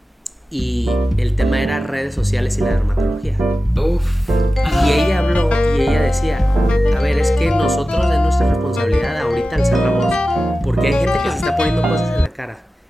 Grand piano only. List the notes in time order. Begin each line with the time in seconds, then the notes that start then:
0.86 G3 C4 F4 A#4 D5
1.40 A3 D4 G4 C5 E5
2.60 G3 C4 F4 A#4 D5
2.97 A3 D4 G4 C5 E5
3.39 G3 C4 F4 A#4 D5
4.28 F3 A#3 E4 A4 C5
4.82 G3 C4 F4 A#4 D5
5.87 A#3 E4 A4 D5 F5
6.55 F3 A#3 E4 A4 C5
7.62 G3 C4 F4 A#4 D5
8.40 G3 C4 F4 A#4 D5
9.72 G3 C4 F4 A#4 D#5
10.35 F3 A#3 D#4 G#4 C#5
10.77 G3 C4 F4 A#4 D#5
11.83 G#3 C#4 G4 C5 F5